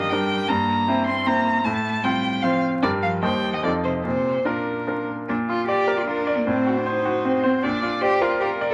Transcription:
Already playing: grand piano G2 D4 G4 A#4
0.01 cello D#3, violin D#5
0.10 cello G3, grand piano D4 G4 A#4, violin G5
0.48 grand piano G2, cello A#3, violin A#5
0.88 grand piano C4 E4 C5
1.06 cello C4, violin C6
1.26 cello A#3, grand piano C4 E4 C5, violin A#5
1.65 grand piano A2, cello A3, violin A5
2.03 cello G3, grand piano C4 F4 C5, violin G5
2.42 cello F3, grand piano C4 F4 C5, violin F5
2.82 grand piano G2 D4 G4 A#4, cello D3, violin D5
3.02 cello F3, violin F5
3.23 grand piano D#2 D#4 G4 C5, cello G3, violin G5
3.52 cello D#3, violin D#5
3.62 grand piano F2 D#4 F4 A4, cello D3, violin D5
3.83 cello C3, violin C5
4.04 grand piano A#2, cello C3, violin C5
4.45 cello A#2, grand piano D4 F4 A#4, violin A#4
4.87 grand piano D4 F4 A#4
5.29 grand piano A#2, cello D4
5.48 cello F4, grand piano F4
5.68 cello G4, grand piano D5, violin D5
5.88 grand piano A#4
5.97 cello F4
6.06 cello D4, grand piano F4, violin A#4
6.27 grand piano D5
6.37 cello A#3
6.47 grand piano A2, cello C4, violin C5
6.67 grand piano F#4
6.77 cello D4
6.86 cello D#4, grand piano C5
7.05 grand piano F#4
7.25 grand piano C4, violin C5
7.44 cello C4, grand piano C5
7.62 grand piano A#2, cello D4, violin D5
7.82 cello D4, grand piano F4
8.01 cello G4, violin C5, grand piano D5
8.21 cello F4, grand piano A#4
8.40 grand piano F4, cello G4, violin A#4
8.61 grand piano D5
8.70 cello A4

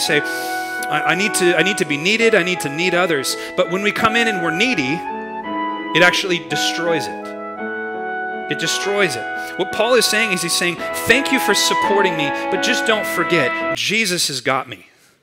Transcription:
0.04 upright bass B1, steel-string acoustic guitar B2, accordion F#5
0.08 steel-string acoustic guitar E3 B3 E4 F#4
0.42 steel-string acoustic guitar E3
0.79 steel-string acoustic guitar B3
1.14 upright bass B1, steel-string acoustic guitar B2 F#3 B3 D#4 F#4
1.49 steel-string acoustic guitar F#3
1.86 upright bass B1, steel-string acoustic guitar B3
2.20 steel-string acoustic guitar E2 G#4, upright bass E2, accordion E5
2.56 steel-string acoustic guitar E3, accordion G#5
2.92 steel-string acoustic guitar B3, accordion E5
3.29 upright bass E2, steel-string acoustic guitar A4
3.64 steel-string acoustic guitar E3, accordion E5
3.99 upright bass F2, steel-string acoustic guitar C#4, accordion F#5
4.37 upright bass F#2, steel-string acoustic guitar F#2 G#4
4.65 accordion F#5
4.71 steel-string acoustic guitar F#3, accordion G#5
5.06 steel-string acoustic guitar A3, accordion A5
5.44 upright bass G#2, steel-string acoustic guitar G#2 E3 B3 E4 G#4, accordion B5
5.80 steel-string acoustic guitar E3
6.15 upright bass G#2, steel-string acoustic guitar B3
6.50 steel-string acoustic guitar G#2 B4, upright bass G#2, accordion F#5
6.86 steel-string acoustic guitar G#3, accordion G#5
7.22 accordion E5
7.57 upright bass A2, steel-string acoustic guitar A2 A4, accordion F#5
7.94 steel-string acoustic guitar F#3
8.29 upright bass C#2, steel-string acoustic guitar A3
8.64 upright bass B1, steel-string acoustic guitar B2 F#4
8.82 steel-string acoustic guitar G#4
9.00 steel-string acoustic guitar E3
9.36 steel-string acoustic guitar B3
9.71 upright bass B1, steel-string acoustic guitar B2 F#4
10.07 steel-string acoustic guitar F#3
10.42 upright bass B1, steel-string acoustic guitar B3
10.77 upright bass E2, steel-string acoustic guitar E2 E3 B3 E4, french horn E4, accordion E5, kick, ride, tambourine
10.81 steel-string acoustic guitar G#4
10.96 tambourine
11.13 steel-string acoustic guitar E3, accordion G#5, ride
11.30 tambourine
11.48 upright bass E2, steel-string acoustic guitar B3, accordion B5, ride
11.82 upright bass A1, steel-string acoustic guitar A2, french horn C#4, accordion A5, snare, ride, tambourine
12.02 tambourine
12.19 steel-string acoustic guitar E3, accordion G#5, ride
12.37 tambourine
12.47 accordion G#5
12.55 upright bass A1, steel-string acoustic guitar C#4, accordion F#5, ride
12.89 upright bass E1, steel-string acoustic guitar E2, french horn E4, accordion E5, kick, ride, tambourine
13.08 tambourine
13.24 steel-string acoustic guitar E3, ride
13.43 tambourine
13.61 upright bass E1, steel-string acoustic guitar B3, ride

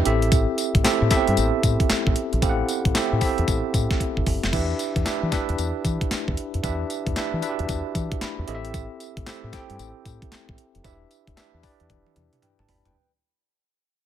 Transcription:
0.05 fingered electric bass A1, tine electric piano C4 E4 G4 A4 E5, closed hi-hat
0.22 closed hi-hat
0.32 kick, closed hi-hat, tambourine
0.58 closed hi-hat, tambourine
0.75 fingered electric bass A1, kick, closed hi-hat
0.84 tine electric piano C4 E4 G4 A4 E5, muted fingered electric bass stroke, snare, clap, closed hi-hat, tambourine
1.02 fingered electric bass A2
1.10 tine electric piano B3 E4 G4 A4 E5, kick, snare, closed hi-hat, tambourine
1.17 tine electric piano C4
1.27 fingered electric bass G2, closed hi-hat
1.37 fingered electric bass A1, closed hi-hat, tambourine
1.63 fingered electric bass A2, kick, closed hi-hat, tambourine
1.80 kick, closed hi-hat
1.90 muted fingered electric bass stroke, snare, clap, closed hi-hat, tambourine
2.07 fingered electric bass A1, kick
2.16 closed hi-hat
2.33 fingered electric bass A#1, closed hi-hat
2.42 fingered electric bass A1, tine electric piano C4 E4 G4 A4 F5, kick, closed hi-hat, tambourine
2.49 tine electric piano F#5
2.69 closed hi-hat, tambourine
2.85 fingered electric bass A1, kick, closed hi-hat
2.95 tine electric piano C4 E4 G4 A4 E5, snare, clap, closed hi-hat, tambourine
3.13 fingered electric bass A2
3.21 tine electric piano C4 E4 G4 A4 E5, kick, open hi-hat, tambourine
3.38 fingered electric bass E2, closed hi-hat
3.48 fingered electric bass A1, kick, closed hi-hat, tambourine
3.74 fingered electric bass A2, kick, closed hi-hat, tambourine
3.91 kick, snare, closed hi-hat
4.00 kick, closed hi-hat
4.17 fingered electric bass G1, kick
4.26 fingered electric bass F#1, kick, open hi-hat
4.43 fingered electric bass F1, snare, closed hi-hat
4.52 fingered electric bass E2, tine electric piano D4 E4 G4 B4 E5, kick, crash, tambourine
4.79 closed hi-hat, tambourine
4.96 fingered electric bass E2, kick, closed hi-hat
5.05 tine electric piano D4 E4 G4 B4 E5, snare, clap, closed hi-hat, tambourine
5.23 fingered electric bass E3
5.32 tine electric piano D4 E4 G4 B4 E5, kick, snare, closed hi-hat, tambourine
5.49 fingered electric bass E2, closed hi-hat
5.58 fingered electric bass E2, closed hi-hat, tambourine
5.85 fingered electric bass E3, kick, closed hi-hat, tambourine
6.01 kick, closed hi-hat
6.11 muted fingered electric bass stroke, snare, clap, closed hi-hat, tambourine
6.28 fingered electric bass E2, kick
6.37 closed hi-hat
6.54 fingered electric bass F2, closed hi-hat
6.63 fingered electric bass E2, tine electric piano D4 E4 G4 B4 E5, kick, closed hi-hat, tambourine
6.90 closed hi-hat, tambourine
7.07 fingered electric bass E2, kick, closed hi-hat
7.16 tine electric piano D4 E4 G4 B4 E5, muted fingered electric bass stroke, snare, clap, closed hi-hat, tambourine
7.33 fingered electric bass E3
7.42 tine electric piano D4 E4 F#4 B4 E5, closed hi-hat, tambourine
7.49 tine electric piano G4
7.59 fingered electric bass E2, closed hi-hat
7.69 fingered electric bass E2, kick, closed hi-hat, tambourine
7.95 fingered electric bass E3, kick, closed hi-hat, tambourine
8.12 kick, closed hi-hat
8.21 tine electric piano B5, muted fingered electric bass stroke, snare, clap, closed hi-hat, tambourine
8.39 fingered electric bass E2
8.47 fingered electric bass A1, tine electric piano C4 E4 G4 A4 D#5 E5, closed hi-hat
8.55 tine electric piano E5
8.65 closed hi-hat
8.74 kick, closed hi-hat, tambourine
9.00 closed hi-hat, tambourine
9.17 fingered electric bass A1, kick, closed hi-hat
9.26 tine electric piano C4 E4 G4 A4 E5, muted fingered electric bass stroke, snare, clap, closed hi-hat, tambourine
9.44 fingered electric bass A2
9.52 tine electric piano C4 E4 G4 A4 G5, kick, snare, closed hi-hat, tambourine
9.70 fingered electric bass G2, closed hi-hat
9.79 fingered electric bass A1, closed hi-hat, tambourine
10.05 fingered electric bass A2, kick, closed hi-hat, tambourine
10.22 kick, closed hi-hat
10.32 muted fingered electric bass stroke, snare, clap, closed hi-hat, tambourine
10.49 fingered electric bass A1, kick
10.58 closed hi-hat
10.75 fingered electric bass F1, closed hi-hat
10.84 fingered electric bass E1, tine electric piano D4 E4 G4 B4 E5, kick, closed hi-hat, tambourine
11.11 closed hi-hat, tambourine
11.27 fingered electric bass E1, kick, closed hi-hat
11.36 tine electric piano D4 E4 G4 B4 E5, muted fingered electric bass stroke, snare, clap, closed hi-hat, tambourine
11.54 fingered electric bass E2
11.63 tine electric piano D4 E4 G4 B4 D5, kick, open hi-hat, tambourine
11.80 fingered electric bass E2, closed hi-hat
11.90 fingered electric bass E1, kick, closed hi-hat, high tom
12.06 high tom
12.16 fingered electric bass E2, closed hi-hat, mid tom
12.33 closed hi-hat, mid tom
12.42 tine electric piano B4 G5, closed hi-hat, mid tom
12.59 fingered electric bass G1, tine electric piano A5, mid tom
12.69 tine electric piano D5 B5, floor tom, open hi-hat
12.85 fingered electric bass F1, tine electric piano B4 G5, closed hi-hat, floor tom

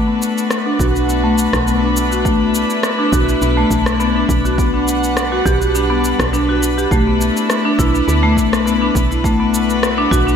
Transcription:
Already playing: string section A3 D4 F#4 B4
0.08 marimba B3
0.22 cabasa
0.38 cabasa
0.51 cross-stick, cabasa
0.66 marimba D4
0.79 fm bass B1, marimba F#4, kick, cabasa
0.95 marimba D4, cabasa
1.09 marimba B3, cabasa
1.24 marimba A3
1.38 cabasa
1.53 fm bass B1, kick, cross-stick, cabasa
1.67 marimba B3, cabasa
1.82 marimba D4
1.97 cabasa
2.11 marimba F#4, cabasa
2.25 marimba A3, string section E4, kick, cabasa
2.41 marimba B3
2.55 cabasa
2.70 cabasa
2.83 cross-stick, cabasa
2.99 marimba D4
3.12 fm bass B1, marimba F#4, kick, cabasa
3.28 marimba D4, cabasa
3.42 fm bass B1, marimba B3, cabasa
3.57 marimba A3
3.71 fm bass B1, kick, cabasa
3.86 cross-stick, cabasa
4.00 marimba B3, cabasa
4.16 marimba D4
4.29 fm bass B1, kick, cabasa
4.45 marimba F#4, cabasa
4.58 string section G3 B4 F#5, marimba B3, kick, cabasa
4.74 marimba D4
4.88 cabasa
5.04 cabasa
5.17 cross-stick, cabasa
5.32 marimba F#4
5.46 fm bass B1, marimba G4, kick, cabasa
5.61 marimba F#4, cabasa
5.75 marimba D4, cabasa
5.90 marimba B3
6.04 cabasa
6.19 fm bass B1, kick, cross-stick, cabasa
6.33 marimba D4, cabasa
6.49 marimba F#4
6.63 cabasa
6.78 marimba G4, cabasa
6.91 fm bass B1, marimba A3, string section A3 E4, kick, cabasa
7.07 marimba B3
7.21 cabasa
7.37 cabasa
7.50 cross-stick, cabasa
7.65 marimba D4
7.79 fm bass B1, marimba E4, kick, cabasa
7.94 marimba D4, cabasa
8.08 fm bass D2, marimba B3, cabasa
8.23 marimba A3
8.37 fm bass B1, kick, cabasa
8.53 cross-stick, cabasa
8.66 marimba B3, cabasa
8.82 marimba D4
8.95 fm bass B1, kick, cabasa
9.11 marimba E4, cabasa
9.24 marimba A3, string section D4 F#4, kick, cabasa
9.40 marimba B3
9.54 cabasa
9.70 cabasa
9.83 cross-stick, cabasa
9.98 marimba D4
10.11 fm bass B1, marimba F#4, kick, cabasa
10.27 marimba D4, cabasa

